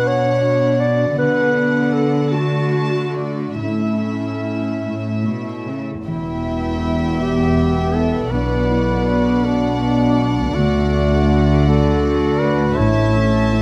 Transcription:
Already playing: cello section B2, harp B2 B3 D4 F#4 B4, viola section D4, violin section F#5
0.06 clarinet C#5, harp F#5
0.42 harp F#4
0.79 harp D4, clarinet D5
1.16 harp D3, cello section D3, viola section B3 D4, clarinet B4, violin section F#5
1.54 harp D4
1.93 harp F#4, clarinet A4
2.32 viola section A3 F#4, clarinet F#4, harp D5, violin section A5
2.73 harp F#4, violin section A5
3.15 harp D4, violin section D5
3.58 harp A2, cello section A2, viola section A3 E4, clarinet C#4, violin section E5
4.01 harp C#4
4.43 harp E4
4.84 cello section A2, harp C#5
5.25 cello section B2, harp E4
5.66 cello section C#3, harp C#4
6.06 double bass section E1, cello section E2, harp E3, viola section B3, duduk E4, violin section E5 G5
6.45 harp E4
6.83 harp G4
7.20 clarinet B3, duduk G4, harp E5
7.58 harp G4
7.95 harp E4, duduk A4
8.31 double bass section B1, cello section B2, harp B2, clarinet D4, duduk B4, violin section D5 F#5
8.70 harp B3, clarinet E4
9.08 harp D4, clarinet D4
9.45 clarinet B3, duduk D4, harp B4
9.81 harp D4
10.19 harp B3
10.55 double bass section D2, harp D3, cello section D3, viola section A3, clarinet A3, duduk F#4
10.93 harp D4
11.30 harp F#4
11.68 clarinet F#4, duduk A4, harp D5
12.05 harp F#4
12.40 harp D4, duduk B4
12.77 double bass section A1, cello section A2, harp A2, clarinet E4, duduk C#5, violin section E5 A5
13.16 harp A3, clarinet C#4
13.52 clarinet A3, harp E4

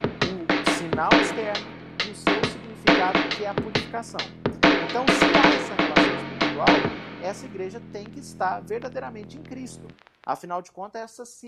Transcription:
Already playing: sub bass E1
0.04 kick
0.21 sub bass E1, kick, closed hi-hat
0.49 snare
0.66 snare, closed hi-hat
0.93 kick
1.11 snare, closed hi-hat
1.55 closed hi-hat
2.00 closed hi-hat
2.27 snare
2.43 kick, closed hi-hat
2.87 snare, closed hi-hat
3.15 snare
3.31 closed hi-hat
3.58 kick
3.75 sub bass E1, kick, closed hi-hat
4.19 closed hi-hat
4.46 kick
4.63 snare, closed hi-hat
4.89 closed hi-hat
5.07 snare, closed hi-hat
5.21 snare, closed hi-hat
5.34 snare, closed hi-hat
5.43 snare, closed hi-hat
5.52 closed hi-hat
5.79 snare
5.96 sub bass F#1, snare, closed hi-hat
6.41 snare, closed hi-hat
6.67 snare, closed hi-hat
6.85 sub bass E1, kick

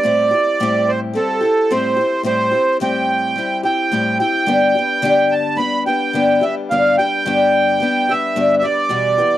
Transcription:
Already playing: accordion D5
0.03 steel-string acoustic guitar A2 G3 C4 E4 G4
0.31 steel-string acoustic guitar E4 G4
0.36 steel-string acoustic guitar C4
0.60 steel-string acoustic guitar A2 G3 C4 E4 G4
0.88 accordion C5
1.13 steel-string acoustic guitar G3 C4 E4 G4, accordion A4
1.41 steel-string acoustic guitar E4 G4
1.45 steel-string acoustic guitar C4
1.71 steel-string acoustic guitar A2 G3 C4 E4 G4, accordion C5
1.97 steel-string acoustic guitar E4 G4
2.01 steel-string acoustic guitar C4
2.23 steel-string acoustic guitar A2 G3 C4 E4 G4, accordion C5
2.52 steel-string acoustic guitar C4 E4 G4
2.80 steel-string acoustic guitar A2 G3 C4 E4 G4, accordion G5
3.36 steel-string acoustic guitar G3 C4 E4 G4
3.63 steel-string acoustic guitar C4 E4 G4, accordion G5
3.92 steel-string acoustic guitar A2 G3 C4 E4 G4
4.19 steel-string acoustic guitar E4 G4, accordion G5
4.24 steel-string acoustic guitar C4
4.46 steel-string acoustic guitar G2 D3 G3 B3 D4 G4
4.75 steel-string acoustic guitar G3 B3 D4 G4
5.02 steel-string acoustic guitar G2 D3 G3 B3 D4 G4
5.32 accordion A5
5.57 steel-string acoustic guitar G3 B3 D4, accordion B5
5.61 steel-string acoustic guitar G4
5.86 steel-string acoustic guitar G3 B3 D4 G4, accordion G5
6.13 steel-string acoustic guitar G2 D3 G3 B3 D4 G4
6.41 steel-string acoustic guitar G3 B3 D4 G4, accordion E5
6.70 steel-string acoustic guitar G2 D3 G3 B3 D4 G4, accordion F5
6.98 steel-string acoustic guitar B3 D4 G4, accordion G5
7.03 steel-string acoustic guitar G3
7.25 steel-string acoustic guitar G2 D3 G3 B3 D4 G4
7.80 steel-string acoustic guitar G3 B3 D4 G4
8.09 steel-string acoustic guitar G3 B3 D4 G4, accordion E5
8.36 steel-string acoustic guitar G2 D3 G3 B3 D4 G4
8.59 steel-string acoustic guitar D4 G4, accordion D5 E5
8.65 steel-string acoustic guitar G3 B3
8.89 steel-string acoustic guitar E2 B2 E3 G3 B3 G4
9.18 steel-string acoustic guitar E3 G3 B3 G4

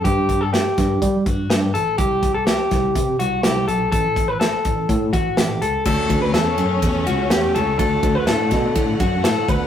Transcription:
0.04 tine electric piano G2, clean electric guitar G4, kick, closed hi-hat
0.29 kick, closed hi-hat
0.41 clean electric guitar A4
0.53 clean electric guitar G4, snare, closed hi-hat
0.78 tine electric piano G2, kick, snare, closed hi-hat
1.02 tine electric piano G3, kick, closed hi-hat
1.26 tine electric piano G2, clean electric guitar F#4, kick, closed hi-hat
1.50 tine electric piano G2, clean electric guitar G4, snare, closed hi-hat
1.74 tine electric piano A1, clean electric guitar A4, closed hi-hat
1.98 tine electric piano C2, clean electric guitar G4, kick, closed hi-hat
2.23 kick, closed hi-hat
2.34 clean electric guitar A4
2.47 clean electric guitar G4, snare, closed hi-hat
2.71 tine electric piano C2, kick, snare, closed hi-hat
2.95 tine electric piano C3, kick, closed hi-hat
3.19 tine electric piano C2, clean electric guitar F#4, closed hi-hat
3.43 tine electric piano C2, clean electric guitar G4, snare, closed hi-hat
3.68 tine electric piano B1, clean electric guitar A4, closed hi-hat
3.92 tine electric piano A1, clean electric guitar A4, kick, closed hi-hat
4.16 kick, closed hi-hat
4.28 clean electric guitar B4
4.40 clean electric guitar A4, snare, closed hi-hat
4.65 tine electric piano A1, kick, closed hi-hat
4.89 tine electric piano A2, kick, closed hi-hat
5.13 tine electric piano A1, clean electric guitar F#4, kick, closed hi-hat
5.37 tine electric piano A1, clean electric guitar G4, snare, closed hi-hat
5.62 tine electric piano C#2, clean electric guitar A4, closed hi-hat
5.85 tine electric piano D2, string section B2 A3 C#4, clean electric guitar A4, kick, crash
6.10 tine electric piano D2, kick, ride
6.22 clean electric guitar B4
6.34 tine electric piano E2, clean electric guitar A4, snare, ride
6.58 tine electric piano F#2, ride
6.82 tine electric piano E2, kick, ride
7.07 tine electric piano C#2, clean electric guitar F#4, ride
7.30 tine electric piano E2, clean electric guitar G4, snare, ride
7.55 tine electric piano C#2, clean electric guitar A4, ride
7.78 tine electric piano D2, string section D3 F#5, clean electric guitar A4, kick, ride
8.03 tine electric piano D2, kick, ride
8.15 clean electric guitar B4
8.27 tine electric piano A2, clean electric guitar A4, snare, ride
8.51 tine electric piano B2, kick, snare, ride
8.76 tine electric piano A2, kick, ride
9.00 tine electric piano F#2, clean electric guitar F#4, kick, ride
9.24 tine electric piano A2, clean electric guitar A4, snare, ride
9.48 tine electric piano D2, string section D3 B3, clean electric guitar B4, kick, ride

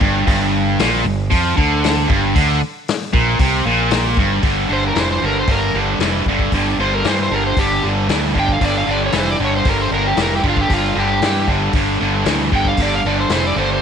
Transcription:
0.01 fingered electric bass G1, distorted electric guitar G2, kick
0.26 fingered electric bass G1, distorted electric guitar G2, kick, open hi-hat
0.79 fingered electric bass A#1, distorted electric guitar A#2, snare, open hi-hat
1.04 fingered electric bass G1, distorted electric guitar G2
1.30 fingered electric bass F2, distorted electric guitar F3, kick, open hi-hat
1.57 fingered electric bass D2, distorted electric guitar D3, kick
1.84 snare, open hi-hat
2.08 fingered electric bass G1, distorted electric guitar G2, kick
2.35 fingered electric bass D2, distorted electric guitar D3, kick, open hi-hat
2.88 snare, open hi-hat
3.13 fingered electric bass A#1, distorted electric guitar A#2, kick
3.39 fingered electric bass C2, distorted electric guitar C3, kick, open hi-hat
3.65 fingered electric bass A#1, distorted electric guitar A#2
3.91 snare, open hi-hat
4.16 fingered electric bass G1, distorted electric guitar G2, kick
4.42 fingered electric bass G1, distorted electric guitar G2 D3, kick, open hi-hat
4.68 fingered electric bass G1, distorted electric guitar G2 D3
4.73 electric slide guitar C5
4.87 electric slide guitar A#4
4.95 fingered electric bass F1, distorted electric guitar G2 E3, snare, open hi-hat
5.00 electric slide guitar C5
5.12 electric slide guitar C5
5.22 fingered electric bass G1, distorted electric guitar G2 D3, electric slide guitar A#4
5.39 electric slide guitar C5
5.47 fingered electric bass G1, distorted electric guitar G2 D3, electric slide guitar A#4, kick, open hi-hat
5.74 fingered electric bass G1, distorted electric guitar G2 D3
5.99 fingered electric bass F1, distorted electric guitar G2 E3, snare, open hi-hat
6.26 fingered electric bass G1, distorted electric guitar G2 D3, kick
6.39 kick
6.52 fingered electric bass G1, distorted electric guitar G2 D3, kick, open hi-hat
6.78 fingered electric bass G1, distorted electric guitar G2 D3, electric slide guitar C5
6.94 electric slide guitar A#4
7.04 distorted electric guitar G2 E3, fingered electric bass G2, electric slide guitar C5, snare, open hi-hat
7.23 electric slide guitar C5
7.30 fingered electric bass G1, distorted electric guitar G2 D3
7.34 electric slide guitar A#4
7.47 electric slide guitar C5
7.57 fingered electric bass G1, distorted electric guitar G2 D3, electric slide guitar G4, kick, open hi-hat
7.83 fingered electric bass G1, distorted electric guitar G2 D3
8.08 fingered electric bass D2, distorted electric guitar G2 E3, snare, open hi-hat
8.34 fingered electric bass G1, distorted electric guitar G2 D3, kick
8.39 electric slide guitar G5
8.48 electric slide guitar F5, kick
8.60 fingered electric bass G1, distorted electric guitar G2 D3, kick, open hi-hat
8.65 electric slide guitar D5
8.78 electric slide guitar F5
8.86 fingered electric bass G1, distorted electric guitar G2 D3
8.91 electric slide guitar D5
9.06 electric slide guitar C#5
9.12 fingered electric bass F1, distorted electric guitar G2 E3, snare, open hi-hat
9.19 electric slide guitar C5
9.30 electric slide guitar D5
9.39 fingered electric bass G1, distorted electric guitar G2 D3
9.44 electric slide guitar C#5
9.56 electric slide guitar C5
9.65 fingered electric bass G1, distorted electric guitar G2 D3, kick, open hi-hat
9.69 electric slide guitar A#4
9.81 electric slide guitar C5
9.91 fingered electric bass G1, distorted electric guitar G2 D3, electric slide guitar A#4
10.07 electric slide guitar G4
10.17 fingered electric bass F1, distorted electric guitar G2 E3, electric slide guitar A#4, snare, open hi-hat
10.36 electric slide guitar G4
10.44 fingered electric bass G1, distorted electric guitar G2 D3, kick
10.49 electric slide guitar F4
10.57 kick
10.61 electric slide guitar G4
10.69 fingered electric bass G1, distorted electric guitar G2 D3, kick, open hi-hat
10.73 electric slide guitar F4
10.95 fingered electric bass G1, distorted electric guitar G2 D3
11.00 electric slide guitar G4
11.22 fingered electric bass G2, distorted electric guitar G2 E3, snare, open hi-hat
11.47 fingered electric bass G1, distorted electric guitar G2 D3, kick
11.73 fingered electric bass G1, distorted electric guitar G2 D3, kick, open hi-hat
12.01 fingered electric bass G1, distorted electric guitar G2 D3
12.25 fingered electric bass D2, distorted electric guitar G2 E3, snare, open hi-hat
12.51 fingered electric bass G1, distorted electric guitar G2 D3, kick
12.55 electric slide guitar G5
12.65 electric slide guitar F5, kick
12.77 fingered electric bass G1, distorted electric guitar G2 D3, kick, open hi-hat
12.82 electric slide guitar D5
12.95 electric slide guitar F5
13.04 fingered electric bass G1, distorted electric guitar G2 D3, electric slide guitar D5
13.20 electric slide guitar C5
13.29 fingered electric bass F1, distorted electric guitar G2 E3, electric slide guitar C5, snare, open hi-hat
13.47 electric slide guitar D5
13.56 fingered electric bass G1, distorted electric guitar G2 D3, electric slide guitar C5
13.73 electric slide guitar C5

